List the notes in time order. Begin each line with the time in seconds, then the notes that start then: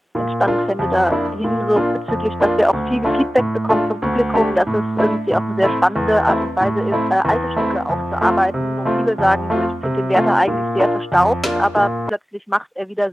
0.15 A#2
0.46 A#3 D4 F4
0.79 F2
1.11 A#3 D4 E4
1.44 A#2
1.75 A#3 D4 F4
2.08 F2
2.40 A#3 D4 F4
2.73 D2
3.05 A3 D4 F4
3.38 A2
3.69 A3 D4 F4
4.02 D2
4.34 A3 D4 G4
4.67 A2
4.98 A3 D4 E4
5.31 A2
5.63 A3 C4 E4
5.96 E2
6.27 A3 C4 E4
6.61 A2
6.92 A3 C4 E4
7.25 E2
7.56 A3 C4 E4
7.89 F2
8.21 A3 C4 F4
8.54 C3
8.85 A3 C4 F4
9.18 F2
9.50 A3 C4 F4
9.83 C3
10.14 A3 C4 F4
10.47 A#2
10.79 A#3 D4 F4
11.12 F2
11.43 A#3 D4 F4, finger snap, snare
11.76 A#2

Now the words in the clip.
ganz spannend fände, dahin so bezüglich, dass wir auch viel Feedback bekommen vom Publikum, dass es irgendwie auch eine sehr spannende Art und Weise ist, äh, alte Stücke aufzuarbeiten, wo viele sagen, so ich finde den Werther eigentlich sehr verstaubt, aber plötzlich macht er wieder